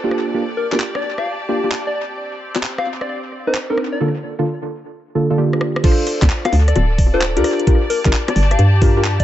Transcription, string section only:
0, 0, Header, 1, 2, 480
1, 0, Start_track
1, 0, Key_signature, -2, "minor"
1, 0, Tempo, 458015
1, 358, Time_signature, 4, 2, 24, 8
1, 9681, End_track
2, 0, Start_track
2, 0, Title_t, "String section"
2, 0, Program_c, 0, 48
2, 0, Note_on_c, 0, 62, 77
2, 0, Note_on_c, 0, 69, 78
2, 0, Note_on_c, 0, 74, 80
2, 118, Note_on_c, 0, 67, 82
2, 901, Note_off_c, 0, 69, 0
2, 902, Note_off_c, 0, 62, 0
2, 1012, Note_on_c, 0, 81, 68
2, 2039, Note_on_c, 0, 60, 73
2, 2772, Note_off_c, 0, 81, 0
2, 4198, Note_off_c, 0, 67, 0
2, 4198, Note_off_c, 0, 74, 0
2, 4199, Note_off_c, 0, 60, 0
2, 6299, Note_on_c, 0, 69, 83
2, 6406, Note_on_c, 0, 74, 82
2, 7799, Note_on_c, 0, 67, 84
2, 8278, Note_on_c, 0, 81, 93
2, 8457, Note_off_c, 0, 69, 0
2, 9681, Note_off_c, 0, 67, 0
2, 9681, Note_off_c, 0, 74, 0
2, 9681, Note_off_c, 0, 81, 0
2, 9681, End_track
0, 0, End_of_file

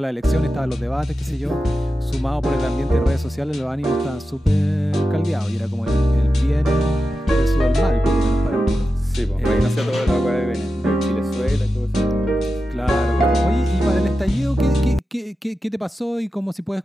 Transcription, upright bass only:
0, 0, Header, 1, 3, 480
1, 0, Start_track
1, 0, Key_signature, -3, "minor"
1, 0, Tempo, 467654
1, 246, Time_signature, 3, 2, 24, 8
1, 15384, End_track
2, 0, Start_track
2, 0, Title_t, "Upright bass"
2, 0, Program_c, 0, 32
2, 248, Note_on_c, 0, 36, 63
2, 1649, Note_off_c, 0, 36, 0
2, 1692, Note_on_c, 0, 34, 69
2, 2933, Note_off_c, 0, 34, 0
2, 2975, Note_on_c, 0, 38, 64
2, 3123, Note_off_c, 0, 38, 0
2, 3139, Note_on_c, 0, 39, 66
2, 4538, Note_off_c, 0, 39, 0
2, 4578, Note_on_c, 0, 43, 72
2, 5978, Note_off_c, 0, 43, 0
2, 6021, Note_on_c, 0, 36, 76
2, 7259, Note_off_c, 0, 36, 0
2, 7466, Note_on_c, 0, 30, 77
2, 8702, Note_off_c, 0, 30, 0
2, 8902, Note_on_c, 0, 29, 74
2, 9819, Note_off_c, 0, 29, 0
2, 9843, Note_on_c, 0, 46, 64
2, 10297, Note_off_c, 0, 46, 0
2, 10334, Note_on_c, 0, 39, 71
2, 11733, Note_off_c, 0, 39, 0
2, 11778, Note_on_c, 0, 32, 71
2, 13174, Note_off_c, 0, 32, 0
2, 13216, Note_on_c, 0, 37, 72
2, 14612, Note_off_c, 0, 37, 0
2, 14654, Note_on_c, 0, 36, 76
2, 15384, Note_off_c, 0, 36, 0
2, 15384, End_track
3, 0, Start_track
3, 0, Title_t, "Muted upright bass strokes"
3, 7306, Note_on_c, 9, 29, 36
3, 7409, Note_off_c, 9, 29, 0
3, 8738, Note_on_c, 9, 29, 36
3, 8841, Note_off_c, 9, 29, 0
3, 15384, End_track
0, 0, End_of_file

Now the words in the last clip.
de la elección, estaban los debates, qué sé yo, sumado por el ambiente de redes sociales, los ánimos estaban súper caldeados y era como el, el, bien versus el mal, poco menos para algunos. Sí, pues, ahí nació todo el agua de, de Chilezuela y todo ese... claro, claro. Oye, y para el estallido, ¿qué, qué, qué, ¿qué te pasó y cómo si puedes